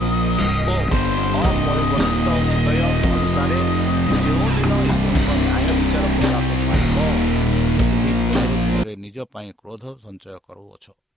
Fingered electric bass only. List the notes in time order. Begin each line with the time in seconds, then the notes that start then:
Already playing: A#1
0.38 C1
0.91 G1
1.45 C1
1.98 D#1
3.03 F1
4.10 C1
5.16 C1
6.21 C2
6.74 D#1
7.80 A#1